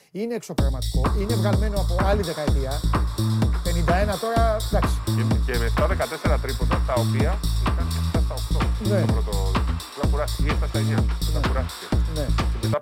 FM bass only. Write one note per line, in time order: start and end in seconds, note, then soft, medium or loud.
0.58 0.89 A1 loud
0.94 1.24 A1 loud
1.29 1.59 A2 medium
1.76 2.07 A1 medium
2.13 2.21 E2 medium
2.48 2.78 A1 loud
2.84 3.13 A1 loud
3.18 3.49 A2 medium
3.66 3.96 A1 medium
4.02 4.10 E2 medium
4.36 4.67 A1 medium
4.73 5.02 A1 loud
5.07 5.38 A2 medium
5.55 5.85 A1 medium
5.91 5.99 E2 medium
6.25 6.56 A1 loud
6.61 6.91 A1 loud
6.96 7.26 A2 medium
7.43 7.74 A1 loud
7.80 8.09 E2 loud
8.14 8.45 A1 loud
8.51 8.80 A1 medium
8.85 9.15 A2 medium
9.32 9.63 A1 medium
9.69 9.76 E2 medium
10.03 10.34 A1 loud
10.39 10.69 A1 loud
10.74 11.04 A2 medium
11.21 11.52 A1 medium
11.58 11.65 E2 medium
11.92 12.22 A1 loud
12.28 12.58 A1 loud
12.63 12.74 A2 medium